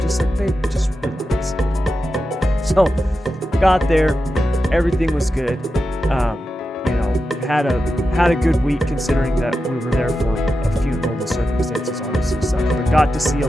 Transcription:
Already playing: B1 B2 B3 F#4
0.00 C#5
0.09 G#4 B4, shaker
0.20 kick, cross-stick, low conga, shaker
0.36 shaker
0.48 D#4 F#4, kick, high conga, shaker
0.64 G#1 E4 G#4, cross-stick, shaker
0.75 F#4 C#5, kick, shaker
0.92 shaker
1.03 A4 C#5, cross-stick, high conga, low conga, shaker
1.19 E4 G#4, shaker
1.30 F#1 F#3 C#4 F#4 A4 E5, kick, shaker
1.48 shaker
1.59 G#1 G#4 B4 G#5, cross-stick, high conga, shaker
1.75 D#5 B5, shaker
1.86 A4 C#5 F#5 A5, kick, cross-stick, shaker
2.02 E5, high conga, shaker
2.14 G#4 B4 C#5 G#5, cross-stick, high conga, low conga, shaker
2.30 G#4 A4 B4 F#5, shaker
2.41 G#1 G#3 G#4 C5 D#5, kick, cross-stick, low conga, shaker
2.58 shaker
2.70 D#4 F#4, kick, high conga, shaker
2.86 C2 E4 G#4, cross-stick, shaker
2.98 G#4 C5, kick, shaker
3.14 shaker
3.25 G#4 C5, cross-stick, high conga, low conga, shaker
3.42 E4 G#4, shaker
3.52 C#2 C#3 C#4 E4 G#4 E5, kick, shaker
3.70 shaker
3.80 G#1 C#3 C#4 G#4 B4 E5, cross-stick, high conga, shaker
3.97 shaker
4.08 G#4 C#5, kick, cross-stick, shaker
4.26 high conga, shaker
4.35 B1 B2 B3 F#4 B4 C#5, cross-stick, high conga, low conga, shaker
4.53 G#4 B4, shaker
4.64 kick, cross-stick, low conga, shaker
4.80 shaker
4.92 D#4 F#4, kick, high conga, shaker
5.08 B1 E4 G#4, cross-stick, shaker
5.20 F#4 C#5, kick, shaker
5.37 shaker
5.47 A4 C#5, cross-stick, high conga, low conga, shaker
5.64 E4 G#4, shaker
5.74 F#1 F#3 C#4 E4 F#4 A4, kick, shaker
5.92 shaker
6.03 G#1 G#4 B4, cross-stick, high conga, shaker
6.19 F#1, shaker
6.47 E4 C#5
6.59 G#4 E5
6.75 E4 C#5
6.85 B1 B2 D#3 B3 F#4 D#5, kick, cross-stick, low conga, shaker
7.02 shaker
7.15 D#4 F#4, high conga, shaker
7.31 E4 G#4, cross-stick, shaker
7.42 F#4 B4, shaker
7.59 shaker
7.69 C#2 B2 B3 F#4 G#4 B4 D#5, kick, cross-stick, high conga, low conga, shaker
7.86 D#4 F#4, shaker
7.98 B1 D#4 F#4, kick, shaker
8.13 B2 B3 F#4 F#5, shaker
8.26 G#4 B4, cross-stick, high conga, shaker
8.42 B1, shaker
8.53 F#4 C#5, kick, shaker
8.70 high conga, shaker
8.80 G#4 B4, kick, cross-stick, high conga, low conga, shaker
8.98 G#4 B4, shaker
9.08 E1 E3 B3 G#4 E5, kick, cross-stick, low conga, shaker
9.25 shaker
9.37 D#4 F#4, high conga, shaker
9.53 E4 G#4, cross-stick, shaker
9.64 G#4 B4, shaker
9.81 shaker
9.91 F#1 E3 B3 G#4 B4 E5, kick, cross-stick, high conga, low conga, shaker
10.09 E4 G#4, shaker
10.20 E1 E4 G#4, kick, shaker
10.35 E3 B3 G#4 E5, shaker
10.48 G#4 B4, kick, cross-stick, high conga, shaker
10.64 E1, mid tom, shaker
10.76 G#4 C#5, kick, shaker
10.92 high conga, shaker
11.03 G#4 B4, cross-stick, high conga, low conga, shaker
11.20 G#4 B4, shaker
11.30 B1 B2 D#3 B3 F#4 D#5, kick, cross-stick, low conga, shaker
11.47 shaker
11.59 D#4 F#4, high conga, shaker
11.75 E4 G#4, cross-stick, shaker
11.87 F#4 B4, shaker
12.03 shaker
12.13 C#2 B2 B3 F#4 G#4 B4 D#5, kick, cross-stick, high conga, low conga, shaker
12.31 D#4 F#4, shaker
12.42 B1 D#4 F#4, kick, shaker
12.57 B2 B3 F#4 C#5, shaker
12.66 D#5
12.70 G#4 B4 D#5 B5, cross-stick, high conga, shaker
12.86 B1 B4 G#5, mid tom, shaker
12.98 F#4 A4 C#5 F#5, kick, shaker
13.14 B4 G#5, high conga, shaker
13.25 G#4 A4 B4 F#5, kick, cross-stick, high conga, low conga, shaker
13.42 F#4 G#4 B4 D#5, shaker

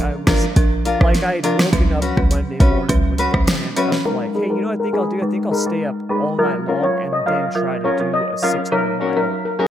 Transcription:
Already playing: A#1
0.27 G#1 F3 D4 F4 A#4, kick, cross-stick, snare, closed hi-hat
0.56 A#1 F3 D4 A#4, kick, closed hi-hat
0.85 D4 F4 A#4, closed hi-hat
1.01 A#1 F3 D4 A#4, muted nylon-string guitar stroke, kick, cross-stick
1.15 snare, closed hi-hat
1.43 F3 D4 F4 A#4, closed hi-hat
1.59 muted nylon-string guitar stroke, cross-stick, snare
1.73 C#2 F#3 C#4 B4, kick, closed hi-hat
2.01 C#4 F#4 B4, closed hi-hat
2.17 C#2 F#3 C#4 B4, kick
2.31 closed hi-hat
2.60 B1 F#3 C#4 F#4 B4, kick, closed hi-hat
2.89 C#2 F#3 C#4 B4, kick, closed hi-hat
3.18 C#4 F#4 B4, closed hi-hat
3.34 C#2 F#3 C#4 B4, muted nylon-string guitar stroke, kick, cross-stick
3.47 cross-stick, snare, closed hi-hat
3.76 F#3 C#4 F#4 B4, closed hi-hat
3.92 muted nylon-string guitar stroke, snare
4.05 G#3 D#4 A#4 B4
4.34 D#4 G#4 B4
4.50 G#3 D#4 A#4 B4
4.80 A#4
4.93 G#3 D#4 G#4 B4
5.22 G#3 D#4 B4
5.51 D#4 G#4 A#4 B4
5.66 G#3 D#4 B4, muted nylon-string guitar stroke
6.09 G#3 D#4 G#4 B4
6.25 muted nylon-string guitar stroke
6.39 F#3 F4 A#4
6.68 C#4 F4 A#4
6.83 F#3 F4 A#4 C#5
7.13 D#5
7.26 F#3 C#4 F4 A#4 F5
7.55 F#3 F4 A#4
7.84 C#4 F4 A#4 C#5
8.00 F#3 F4 A#4, muted nylon-string guitar stroke
8.14 D#5
8.42 F#3 C#4 F4 A#4 F5
8.58 muted nylon-string guitar stroke
8.72 F#3 D#4 A#4 C#5
9.00 C#4 F#4 A#4
9.16 F#3 D#4 A#4 C#5
9.45 A#4
9.59 F#3 C#4 D#4 F#4 G#4 A#4 C#5

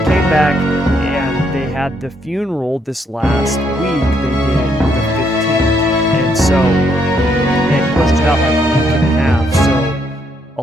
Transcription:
Already playing: C#5
0.05 F#1 F#2 F#3 A#3 F#4 A#4 C#5 F#5 A#5, taiko
0.34 A#4 F#5
0.59 A#3 F#4 A#4 C#5 A#5
0.85 C#4 A#4 C#5 F#5, taiko
1.11 F#4 C#5 A#5
1.37 A#4 F#5, taiko mid
3.22 C#2 C#3 G#3 C#4 G#4 C#5 E5 C#6, taiko
3.48 C#5 G#5
3.74 B3 G#4 B4 E5 C#6
4.00 C#2 C#4 C#5 G#5, taiko
4.04 C#5
4.29 G#4 E5 C#6
4.55 D#4 C#5 D#5 G#5, taiko mid
4.80 A1 A2 E4 A4 C#5 E5 A5 C#6, taiko
5.08 C#5 E5 A5
5.34 C#5 E5 C#6
5.59 A1 A2 C#5 E5 A5, taiko
5.86 C#5 E5 C#6
6.13 C#5 E5 A5, taiko mid
6.38 F#1 F#2 F#3 F#4 C#5 F#5 A#5, taiko
6.65 A#4 F#5
6.91 A#3 F#4 A#4 C#5 A#5
7.17 F#1 F#2 B3 A#4 B4 F#5, taiko
7.45 F#4 C#5 A#5
7.70 C#4 A#4 C#5 F#5, taiko mid
7.96 D#2 A#3 D#4 G4 D#5 G5 A#5, taiko
8.23 A#4 G5
8.49 G4 D#5 A#5
8.75 D#2 A#4 G5, taiko low-mid
9.02 G4 D#5 A#5, taiko mid
9.28 A#4 G5, taiko low
9.53 C#2 C#3 C#4 G#4 C#5 E5 G#5, taiko low

